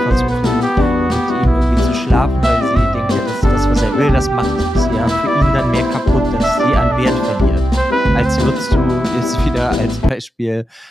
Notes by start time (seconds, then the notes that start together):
Already playing: G3 B3 E4 B4
0.11 B1 C5, kick
0.27 B4, snare
0.44 G3 B3 E4 A4, snare
0.60 G4, snare
0.77 E2 G3 B3 D4, kick
0.82 F#4
1.10 G4, snare
1.29 G3 B3 E4 F#4
1.43 B1 E4, kick
1.60 snare
1.77 G3 B3 E4, snare
1.93 snare
2.04 B3
2.10 C2 G3 C4 E4, kick
2.43 E5, snare
2.61 G3 C4 E4 D5
2.76 G2 E5, kick, snare
2.94 D5
3.09 G3 C4 E4 C5, snare
3.26 B4, snare
3.43 G1 G3 B3 D4 A4, kick, snare
3.60 snare
3.76 B4, snare
3.92 G3 B3 D4 A4
4.09 D2 G4, kick
4.26 B1
4.42 D2 G3 B3 D4, snare
4.59 E2, snare
4.75 E1 G3 B3 E4, kick, snare
4.91 snare
5.07 E5, snare
5.25 G3 B3 E4 D5
5.41 B1 E5, kick, snare
5.57 D5, snare
5.74 G3 B3 E4 C5, snare
5.90 snare
6.06 E1 G3 B3 D4 E4, kick, snare
6.24 snare
6.40 E5, snare
6.57 G3 B3 E4 D5
6.73 B1 E5, kick
6.92 D5
7.06 G3 B3 E4 C5, snare
7.22 snare
7.39 C2 G3 C4 E4, kick
7.56 snare
7.72 snare
7.77 C5
7.90 G3 C4 E4 B4
8.05 D2, kick
8.22 C5, snare
8.38 G3 C4 E4, snare
8.43 B4
8.48 C5
8.54 B4, snare
8.66 A#3
8.71 E2 G3 B3 E4, kick
8.77 E4
8.88 snare
9.05 snare
9.22 G3 B3 E4
9.38 B1, kick, snare
9.55 snare
9.70 A1 G3 B3 E4, snare
9.88 snare
10.03 A1 A3 B3 C4 E4, kick